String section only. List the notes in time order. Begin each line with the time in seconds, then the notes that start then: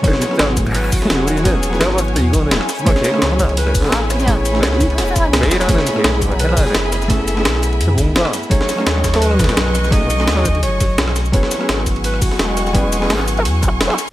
Already playing: C#5
0.04 F#5 G#5
2.69 B5
5.69 E5
8.50 D#5 G#5 C#6
11.33 F#5 G#5 C#6
13.98 B5